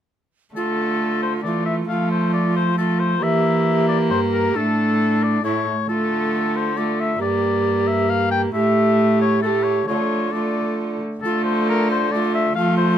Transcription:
0.55 D3 A3 F4 A4
1.23 C5
1.43 E3 A3 F4 D5
1.66 E5
1.88 F3 A3 F4 F5
2.11 C5
2.33 D5
2.56 C5
2.77 A3 F4 A4
3.00 C5
3.21 E3 A#3 G4 E5
3.88 D5
4.10 G2 C5
4.33 A#4
4.54 A2 A3 D4 A4
5.23 D5
5.43 A2 A3 E4 C#5
5.88 D3 A3 F4 A4
6.57 C5
6.77 A3 F4 D5
7.00 E5
7.20 G2 A#3 G4 D5
7.87 E5
8.10 F5
8.31 G5
8.53 A2 A3 G4 E5
9.21 C#5
9.42 A3 A4
9.47 G4
9.63 C#5
9.87 D3 A3 F4 C#5
10.32 A3 F4 D5
11.22 D3 A3 F4 A4
11.44 C5
11.69 A#4
11.91 C5
12.12 A3 F4 D5
12.35 E5
12.56 F3 A3 F4 F5
12.77 C5

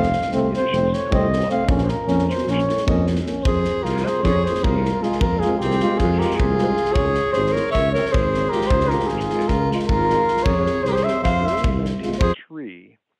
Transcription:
Already playing: F1 F5
0.03 snare
0.13 snare
0.22 snare
0.32 C2 A3 C4, snare
0.54 C5, snare
0.71 F1 A3 C4, snare
0.93 C#5, snare
1.11 C2 A3 C4 D#5, kick
1.33 snare
1.41 snare
1.49 A3 C4 F5, snare
1.67 A#1 A#3 C#4, kick
1.78 snare
1.83 C5
1.89 A#4, snare
2.07 F2 A#3 C#4, snare
2.19 snare
2.29 C5, snare
2.38 snare
2.47 A#1 A#3 C#4 C#5, snare
2.59 snare
2.69 snare
2.77 snare
2.87 F2 A#3 C#4 D#5, kick
3.07 snare
3.16 snare
3.26 A#3 C#4, snare
3.43 F2 G#4 C5, kick
3.65 snare
3.83 C2 F4 A#4, snare
3.97 snare
4.04 G#4 C5, snare
4.23 F2 G#4 C#5, kick, snare
4.45 G#4 C5, snare
4.55 snare
4.63 C2 F4 A#4, kick
4.85 snare
5.02 G#3 F4 G#4, snare
5.12 snare
5.20 F2 F4 A#4, kick
5.40 G#3 F4 G#4, snare
5.58 C2 C4 G4, snare
5.71 snare
5.80 G#3 F4, snare
5.97 F2 F4 G#4, kick, snare
6.19 G#3 F4 G4 A#4, snare
6.31 snare
6.35 F4 G#4
6.40 C2, kick
6.59 G#3 F4, snare
6.77 snare
6.85 snare
6.92 G#4 C#5, kick
6.97 C#2
7.14 snare
7.32 G#4 C5, snare
7.36 G#1
7.46 snare
7.52 A#4 C#5, snare
7.72 C#5 E5, kick, snare
7.76 C#2
7.93 A#4 C#5, snare
8.06 snare
8.12 G#1 G#4 C5, kick
8.34 snare
8.50 G#3 F4 G4 A#4, snare
8.61 snare
8.67 C5, kick
8.71 C#2 G#4
8.80 snare
8.89 G#3 F4 G4 A#4, snare
9.00 snare
9.07 G#1 F4 G#4, snare
9.20 snare
9.30 G#3 F4, snare
9.40 snare
9.48 C#2 F4 A#4, kick, snare
9.69 G#3 F4, snare
9.80 snare
9.88 G#1 F4 A#4, kick
10.08 G#3 F4, snare
10.28 snare
10.37 snare
10.43 F2 G#4 C#5, kick
10.66 snare
10.83 C2 G#4 C5, snare
10.89 G4 A#4
10.93 G#4 C5, snare
11.04 C5 E5
11.08 snare
11.23 F2 C5 F5, kick, snare
11.45 C5 E5, snare
11.56 snare
11.63 C2, kick
11.85 snare
12.01 G#3 F4, snare
12.12 snare
12.20 F2 G#4 C5, kick

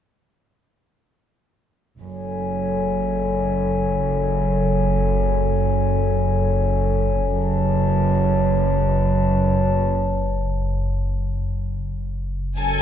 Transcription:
1.98 F#1 F#2 A4 C#5 G#5
7.26 F#1 F#2 B4 C#5 A5
12.57 F#1 F#2 A4 C#5 G#5, triangle

